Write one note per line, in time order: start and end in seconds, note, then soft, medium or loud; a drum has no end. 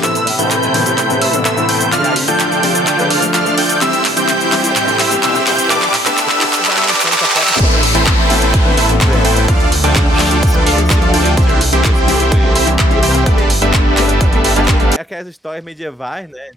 0.03 0.12 A2 medium
0.03 1.91 C3 medium
0.03 0.12 E3 medium
0.03 1.91 A3 medium
0.03 0.13 B3 medium
0.03 0.13 C4 medium
0.03 0.25 E4 loud
0.03 1.91 E4 medium
0.03 0.25 A4 medium
0.03 0.13 A4 medium
0.03 0.25 B4 medium
0.03 0.25 C5 medium
0.03 0.25 E5 loud
0.03 1.91 B5 medium
0.03 0.25 E6 loud
0.03 clap soft
0.03 closed hi-hat medium
0.03 riser medium
0.03 cabasa medium
0.15 closed hi-hat soft
0.15 cabasa soft
0.27 open hi-hat loud
0.38 0.71 A2 medium
0.38 0.71 E3 medium
0.38 0.72 C4 medium
0.38 1.19 E4 medium
0.38 1.19 A4 medium
0.38 0.72 A4 medium
0.38 1.19 B4 medium
0.38 1.19 C5 medium
0.38 1.19 G5 medium
0.38 1.19 G6 medium
0.38 closed hi-hat medium
0.38 cabasa medium
0.51 clap medium
0.51 closed hi-hat medium
0.51 cabasa medium
0.63 cabasa soft
0.74 0.89 A2 medium
0.74 0.89 E3 medium
0.74 0.89 B3 medium
0.74 0.89 C4 medium
0.74 0.89 A4 loud
0.74 open hi-hat medium
0.86 closed hi-hat medium
0.86 cabasa medium
0.98 clap medium
0.98 closed hi-hat medium
0.98 cabasa medium
1.09 1.19 A2 medium
1.09 1.19 E3 medium
1.09 1.19 B3 medium
1.09 1.19 C4 medium
1.09 1.19 B4 medium
1.09 cabasa soft
1.21 1.35 E4 medium
1.21 1.35 A4 medium
1.21 1.35 B4 medium
1.21 1.35 C5 medium
1.21 1.35 E5 medium
1.21 1.35 E6 medium
1.21 open hi-hat loud
1.33 1.54 A2 medium
1.33 1.54 E3 medium
1.33 1.54 B3 medium
1.33 1.54 C4 medium
1.33 1.54 A4 loud
1.33 closed hi-hat medium
1.33 cabasa medium
1.45 1.66 E4 medium
1.45 1.66 A4 medium
1.45 1.66 B4 medium
1.45 1.66 C5 medium
1.45 1.66 E5 medium
1.45 1.66 E6 medium
1.45 clap medium
1.45 closed hi-hat medium
1.45 cabasa medium
1.56 1.89 A2 loud
1.56 1.89 E3 medium
1.56 1.90 B3 medium
1.56 1.90 C4 medium
1.56 1.90 A4 loud
1.56 cabasa soft
1.69 1.90 E4 loud
1.69 1.90 A4 medium
1.69 1.90 B4 medium
1.69 1.90 C5 medium
1.69 1.90 G5 loud
1.69 1.90 G6 loud
1.69 open hi-hat medium
1.81 closed hi-hat medium
1.81 cabasa medium
1.92 3.79 D3 medium
1.92 2.01 F3 medium
1.92 2.01 A3 medium
1.92 3.79 A3 medium
1.92 2.14 D4 medium
1.92 2.02 D4 medium
1.92 2.14 F4 medium
1.92 3.80 F4 medium
1.92 3.79 A4 medium
1.92 2.14 A4 medium
1.92 2.02 A4 medium
1.92 2.14 D5 medium
1.92 2.14 F5 loud
1.92 2.14 F6 loud
1.92 clap medium
1.92 closed hi-hat medium
1.92 cabasa medium
2.04 closed hi-hat soft
2.04 cabasa soft
2.16 open hi-hat loud
2.27 2.60 F3 medium
2.27 2.60 A3 medium
2.27 3.08 D4 medium
2.27 2.61 D4 medium
2.27 3.08 F4 medium
2.27 3.08 A4 medium
2.27 2.61 A4 medium
2.27 3.08 D5 medium
2.27 3.08 G5 medium
2.27 3.08 G6 medium
2.27 closed hi-hat medium
2.27 cabasa medium
2.40 clap medium
2.40 closed hi-hat medium
2.40 cabasa medium
2.52 cabasa soft
2.63 2.78 F3 medium
2.63 2.78 A3 medium
2.63 2.78 D4 medium
2.63 2.78 A4 loud
2.63 open hi-hat loud
2.75 closed hi-hat medium
2.75 cabasa medium
2.87 clap medium
2.87 closed hi-hat medium
2.87 cabasa medium
2.98 3.08 F3 medium
2.98 3.08 A3 medium
2.98 3.08 D4 medium
2.98 3.08 B4 loud
2.98 cabasa soft
3.10 3.24 D4 medium
3.10 3.24 F4 medium
3.10 3.24 A4 medium
3.10 3.24 D5 medium
3.10 3.24 F5 medium
3.10 3.24 F6 medium
3.10 open hi-hat loud
3.22 3.43 F3 medium
3.22 3.43 A3 medium
3.22 3.43 D4 medium
3.22 3.43 A4 loud
3.22 closed hi-hat soft
3.22 cabasa medium
3.34 3.55 D4 medium
3.34 3.55 F4 medium
3.34 3.55 A4 medium
3.34 3.55 D5 medium
3.34 3.55 F5 medium
3.34 3.55 F6 medium
3.34 clap medium
3.34 closed hi-hat medium
3.34 cabasa medium
3.45 3.78 F3 loud
3.45 3.78 A3 medium
3.45 3.79 D4 medium
3.45 3.79 A4 loud
3.45 cabasa soft
3.58 3.79 D4 medium
3.58 3.79 F4 medium
3.58 3.79 A4 medium
3.58 3.79 D5 medium
3.58 3.79 G5 loud
3.58 3.79 G6 loud
3.58 open hi-hat loud
3.69 closed hi-hat medium
3.69 cabasa medium
3.81 5.69 C3 medium
3.81 3.90 E3 medium
3.81 3.90 G3 medium
3.81 5.68 G3 medium
3.81 4.03 C4 loud
3.81 3.91 C4 medium
3.81 4.03 E4 medium
3.81 5.69 E4 medium
3.81 4.03 G4 medium
3.81 7.56 G4 medium
3.81 3.91 G4 medium
3.81 4.03 C5 medium
3.81 4.03 E5 loud
3.81 4.03 E6 loud
3.81 clap medium
3.81 closed hi-hat medium
3.81 cabasa medium
3.93 closed hi-hat soft
3.93 cabasa soft
4.05 clap medium
4.05 open hi-hat loud
4.16 4.49 E3 medium
4.16 4.49 G3 medium
4.16 4.97 C4 medium
4.16 4.50 C4 medium
4.16 4.97 E4 medium
4.16 4.97 G4 medium
4.16 4.50 G4 medium
4.16 4.97 C5 medium
4.16 4.97 G5 medium
4.16 4.97 G6 medium
4.16 closed hi-hat medium
4.16 cabasa medium
4.29 clap medium
4.29 closed hi-hat medium
4.29 cabasa medium
4.41 cabasa soft
4.52 4.67 E3 loud
4.52 4.67 G3 medium
4.52 4.67 C4 medium
4.52 4.67 G4 loud
4.52 clap medium
4.52 open hi-hat loud
4.64 closed hi-hat medium
4.64 cabasa medium
4.76 clap medium
4.76 closed hi-hat medium
4.76 cabasa medium
4.87 4.97 E3 medium
4.87 4.97 G3 medium
4.87 4.97 C4 medium
4.87 4.97 A4 loud
4.87 cabasa soft
4.99 5.13 C4 medium
4.99 5.13 E4 medium
4.99 5.13 G4 medium
4.99 5.13 C5 medium
4.99 5.13 E5 medium
4.99 5.13 E6 medium
4.99 clap medium
4.99 open hi-hat loud
5.11 5.32 E3 medium
5.11 5.32 G3 medium
5.11 5.32 C4 medium
5.11 5.32 G4 loud
5.11 closed hi-hat soft
5.11 cabasa medium
5.23 5.44 C4 medium
5.23 5.44 E4 medium
5.23 5.44 G4 medium
5.23 5.44 C5 medium
5.23 5.44 E5 medium
5.23 5.44 E6 medium
5.23 clap medium
5.23 closed hi-hat medium
5.23 cabasa medium
5.34 5.67 E3 loud
5.34 5.67 G3 medium
5.34 5.68 C4 medium
5.34 5.68 G4 loud
5.34 cabasa soft
5.47 5.68 C4 medium
5.47 5.68 E4 medium
5.47 5.68 G4 medium
5.47 5.68 C5 medium
5.47 5.68 G5 loud
5.47 5.68 G6 loud
5.47 clap loud
5.47 open hi-hat loud
5.58 closed hi-hat soft
5.58 cabasa medium
5.70 5.79 G2 medium
5.70 7.57 B2 medium
5.70 5.79 D3 medium
5.70 5.80 A3 medium
5.70 7.57 A3 medium
5.70 5.80 B3 medium
5.70 5.92 D4 loud
5.70 7.57 D4 medium
5.70 5.92 G4 medium
5.70 5.80 G4 medium
5.70 5.92 A4 medium
5.70 5.92 B4 medium
5.70 5.92 D5 loud
5.70 5.92 D6 loud
5.70 clap medium
5.70 closed hi-hat medium
5.70 cabasa medium
5.82 clap medium
5.82 closed hi-hat soft
5.82 cabasa soft
5.94 clap medium
5.94 open hi-hat loud
6.05 6.38 G2 medium
6.05 6.38 D3 medium
6.05 6.38 A3 medium
6.05 6.39 B3 medium
6.05 6.86 D4 medium
6.05 6.86 G4 medium
6.05 6.39 G4 medium
6.05 6.86 A4 medium
6.05 6.86 B4 medium
6.05 6.86 E5 loud
6.05 6.86 E6 medium
6.05 clap medium
6.05 closed hi-hat medium
6.05 cabasa medium
6.18 clap loud
6.18 closed hi-hat medium
6.18 cabasa medium
6.29 clap medium
6.29 closed hi-hat soft
6.29 cabasa soft
6.41 6.56 G2 loud
6.41 6.56 D3 medium
6.41 6.56 A3 medium
6.41 6.56 B3 medium
6.41 6.56 G4 loud
6.41 clap loud
6.41 open hi-hat loud
6.53 clap medium
6.53 closed hi-hat medium
6.53 cabasa medium
6.65 clap loud
6.65 closed hi-hat medium
6.65 reverse cymbal medium
6.65 cabasa medium
6.71 clap medium
6.76 6.86 G2 medium
6.76 6.86 D3 medium
6.76 6.86 A3 medium
6.76 6.86 B3 medium
6.76 6.86 A4 loud
6.76 clap medium
6.76 closed hi-hat soft
6.76 cabasa soft
6.83 clap medium
6.88 7.02 D4 medium
6.88 7.02 G4 medium
6.88 7.02 A4 medium
6.88 7.02 B4 medium
6.88 7.02 D5 medium
6.88 7.02 D6 medium
6.88 clap loud
6.88 open hi-hat loud
6.94 clap medium
7.00 7.15 G2 medium
7.00 7.15 D3 medium
7.00 7.15 A3 medium
7.00 7.15 B3 medium
7.00 7.15 G4 medium
7.00 clap medium
7.00 closed hi-hat soft
7.00 cabasa medium
7.06 clap medium
7.12 7.33 D4 medium
7.12 7.33 G4 medium
7.12 7.33 A4 medium
7.12 7.33 B4 medium
7.12 7.33 D5 medium
7.12 7.33 D6 medium
7.12 clap loud
7.12 closed hi-hat medium
7.12 cabasa medium
7.18 clap loud
7.23 7.38 G2 medium
7.23 7.38 D3 medium
7.23 7.39 A3 medium
7.23 7.39 B3 medium
7.23 7.39 G4 medium
7.23 clap medium
7.23 cabasa soft
7.30 clap medium
7.36 7.57 D4 medium
7.36 7.57 G4 medium
7.36 7.57 A4 medium
7.36 7.57 B4 medium
7.36 7.57 E5 loud
7.36 7.57 E6 loud
7.36 clap loud
7.36 open hi-hat loud
7.42 clap loud
7.47 7.56 D3 loud
7.47 7.57 A3 medium
7.47 7.57 B3 medium
7.47 7.57 G4 loud
7.47 clap loud
7.47 closed hi-hat medium
7.47 cabasa medium
7.53 clap loud
7.59 7.92 A1 loud
7.59 7.68 A2 medium
7.59 7.68 E3 medium
7.59 7.69 B3 medium
7.59 7.69 C4 medium
7.59 7.81 E4 medium
7.59 7.81 A4 medium
7.59 7.69 A4 medium
7.59 7.81 B4 medium
7.59 7.81 C5 medium
7.59 7.81 E5 loud
7.59 kick loud
7.59 closed hi-hat medium
7.59 downlifter medium
7.71 closed hi-hat soft
7.83 open hi-hat loud
7.94 8.75 A1 loud
7.94 8.27 A2 medium
7.94 8.27 E3 medium
7.94 8.27 C4 medium
7.94 8.75 E4 medium
7.94 8.75 A4 medium
7.94 8.28 A4 medium
7.94 8.75 B4 medium
7.94 8.75 C5 medium
7.94 8.75 G5 medium
7.94 closed hi-hat medium
8.07 kick loud
8.07 clap loud
8.07 closed hi-hat medium
8.30 8.45 A2 medium
8.30 8.45 E3 medium
8.30 8.45 B3 medium
8.30 8.45 C4 medium
8.30 8.45 A4 loud
8.30 open hi-hat loud
8.42 closed hi-hat medium
8.54 kick loud
8.54 closed hi-hat medium
8.65 8.74 A2 medium
8.65 8.75 E3 medium
8.65 8.75 B3 medium
8.65 8.75 C4 medium
8.65 8.75 B4 loud
8.77 8.99 A1 medium
8.77 8.91 E4 medium
8.77 8.91 A4 medium
8.77 8.91 B4 medium
8.77 8.91 C5 medium
8.77 8.91 E5 medium
8.77 open hi-hat loud
8.89 9.10 A2 medium
8.89 9.10 E3 medium
8.89 9.10 B3 medium
8.89 9.10 C4 medium
8.89 9.10 A4 loud
8.89 closed hi-hat soft
9.01 9.22 A2 loud
9.01 9.22 E4 medium
9.01 9.22 A4 medium
9.01 9.22 B4 medium
9.01 9.22 C5 medium
9.01 9.22 E5 medium
9.01 kick loud
9.01 clap loud
9.01 closed hi-hat medium
9.12 9.45 A2 loud
9.12 9.45 E3 medium
9.12 9.45 B3 medium
9.12 9.46 C4 medium
9.12 9.46 A4 loud
9.12 closed hi-hat soft
9.25 9.46 A1 medium
9.25 9.45 E4 loud
9.25 9.45 A4 medium
9.25 9.46 B4 medium
9.25 9.46 C5 medium
9.25 9.45 G5 loud
9.25 open hi-hat loud
9.37 closed hi-hat medium
9.48 9.81 D2 medium
9.48 9.57 F3 medium
9.48 9.57 A3 medium
9.48 9.70 D4 medium
9.48 9.70 F4 medium
9.48 9.70 A4 medium
9.48 9.70 D5 medium
9.48 9.70 F5 loud
9.48 kick loud
9.48 closed hi-hat medium
9.60 closed hi-hat soft
9.72 open hi-hat loud
9.83 10.64 D2 medium
9.83 10.16 F3 medium
9.83 10.16 A3 medium
9.83 10.64 D4 medium
9.83 10.16 D4 medium
9.83 10.64 F4 medium
9.83 10.64 A4 medium
9.83 10.17 A4 medium
9.83 10.64 D5 medium
9.83 10.64 G5 medium
9.83 closed hi-hat medium
9.96 kick loud
9.96 clap loud
9.96 closed hi-hat medium
10.19 10.34 F3 loud
10.19 10.34 A3 medium
10.19 10.34 D4 medium
10.19 10.34 A4 loud
10.19 clap medium
10.19 open hi-hat medium
10.31 closed hi-hat medium
10.43 kick loud
10.43 closed hi-hat medium
10.54 10.63 F3 medium
10.54 10.64 A3 medium
10.54 10.64 D4 medium
10.54 10.64 B4 loud
10.66 10.88 D2 medium
10.66 10.80 D4 medium
10.66 10.80 F4 medium
10.66 10.80 A4 medium
10.66 10.80 D5 medium
10.66 10.80 F5 medium
10.66 open hi-hat loud
10.78 10.99 F3 medium
10.78 10.99 A3 medium
10.78 10.99 D4 medium
10.78 10.99 A4 loud
10.78 closed hi-hat medium
10.90 11.11 D2 loud
10.90 11.11 D4 medium
10.90 11.11 F4 medium
10.90 11.11 A4 medium
10.90 11.11 D5 medium
10.90 11.11 F5 medium
10.90 kick loud
10.90 clap loud
10.90 closed hi-hat medium
11.01 11.34 F3 loud
11.01 11.34 A3 medium
11.01 11.35 D4 medium
11.01 11.35 A4 loud
11.01 closed hi-hat soft
11.14 11.35 D2 medium
11.14 11.34 D4 loud
11.14 11.34 F4 medium
11.14 11.34 A4 medium
11.14 11.34 D5 medium
11.14 11.34 G5 loud
11.14 open hi-hat loud
11.26 closed hi-hat medium
11.37 11.70 C2 loud
11.37 11.46 E3 medium
11.37 11.46 G3 medium
11.37 11.59 C4 loud
11.37 11.47 C4 medium
11.37 11.59 E4 medium
11.37 11.59 G4 medium
11.37 11.47 G4 medium
11.37 11.59 C5 medium
11.37 11.59 E5 loud
11.37 kick loud
11.37 closed hi-hat medium
11.49 closed hi-hat soft
11.61 open hi-hat loud
11.72 12.53 C2 loud
11.72 12.05 E3 medium
11.72 12.05 G3 medium
11.72 12.53 C4 medium
11.72 12.05 C4 medium
11.72 12.53 E4 medium
11.72 12.53 G4 medium
11.72 12.06 G4 medium
11.72 12.53 C5 medium
11.72 12.53 G5 medium
11.72 closed hi-hat medium
11.85 kick loud
11.85 clap loud
11.85 closed hi-hat medium
12.08 12.23 E3 loud
12.08 12.23 G3 medium
12.08 12.23 C4 medium
12.08 12.23 G4 loud
12.08 open hi-hat loud
12.20 closed hi-hat medium
12.32 kick loud
12.32 closed hi-hat medium
12.43 12.52 E3 medium
12.43 12.53 G3 medium
12.43 12.53 C4 medium
12.43 12.53 A4 medium
12.55 12.77 C2 loud
12.55 12.69 C4 medium
12.55 12.69 E4 medium
12.55 12.69 G4 medium
12.55 12.69 C5 medium
12.55 12.69 E5 medium
12.55 open hi-hat loud
12.67 12.88 E3 medium
12.67 12.88 G3 medium
12.67 12.88 C4 medium
12.67 12.88 G4 loud
12.67 closed hi-hat medium
12.79 13.00 C2 loud
12.79 13.00 C4 medium
12.79 13.00 E4 medium
12.79 13.00 G4 medium
12.79 13.00 C5 medium
12.79 13.00 E5 medium
12.79 kick loud
12.79 clap loud
12.79 closed hi-hat medium
12.90 13.23 E3 medium
12.90 13.23 G3 medium
12.90 13.23 C4 medium
12.90 13.24 G4 loud
12.90 closed hi-hat soft
13.03 13.24 C2 medium
13.03 13.23 C4 loud
13.03 13.23 E4 medium
13.03 13.23 G4 medium
13.03 13.23 C5 medium
13.03 13.23 G5 loud
13.03 open hi-hat loud
13.15 closed hi-hat soft
13.26 13.59 G1 medium
13.26 13.35 G2 medium
13.26 13.35 D3 medium
13.26 13.36 B3 medium
13.26 13.48 D4 loud
13.26 13.48 G4 medium
13.26 13.48 A4 medium
13.26 13.48 B4 medium
13.26 13.48 D5 loud
13.26 kick loud
13.26 closed hi-hat medium
13.38 closed hi-hat soft
13.50 open hi-hat loud
13.61 14.42 G1 loud
13.61 13.94 G2 medium
13.61 13.94 D3 medium
13.61 13.94 A3 medium
13.61 13.94 B3 medium
13.61 14.42 D4 medium
13.61 14.42 G4 medium
13.61 13.95 G4 medium
13.61 14.42 A4 medium
13.61 14.42 B4 medium
13.61 14.42 E5 medium
13.61 closed hi-hat medium
13.74 kick loud
13.74 clap loud
13.74 closed hi-hat medium
13.97 14.12 G2 medium
13.97 14.12 D3 medium
13.97 14.12 A3 medium
13.97 14.12 B3 medium
13.97 14.12 G4 loud
13.97 clap medium
13.97 open hi-hat loud
14.09 closed hi-hat soft
14.21 kick loud
14.21 closed hi-hat medium
14.32 14.41 G2 medium
14.32 14.42 D3 medium
14.32 14.42 A3 medium
14.32 14.42 B3 medium
14.32 14.42 A4 loud
14.32 closed hi-hat soft
14.44 14.54 G1 medium
14.44 14.53 D4 medium
14.44 14.53 G4 medium
14.44 14.53 A4 medium
14.44 14.53 B4 medium
14.44 14.53 E5 medium
14.44 open hi-hat loud
14.56 14.96 G1 loud
14.56 14.71 G2 medium
14.56 14.71 D3 medium
14.56 14.71 A3 medium
14.56 14.71 B3 medium
14.56 14.96 D4 medium
14.56 14.96 G4 medium
14.56 14.71 G4 medium
14.56 14.96 A4 medium
14.56 14.96 B4 medium
14.56 14.96 F5 loud
14.56 closed hi-hat soft
14.68 kick loud
14.68 clap loud
14.68 closed hi-hat medium
14.79 14.94 G2 medium
14.79 14.94 D3 medium
14.79 14.95 A3 medium
14.79 14.95 B3 medium
14.79 14.95 G4 medium
14.79 closed hi-hat soft
14.92 open hi-hat medium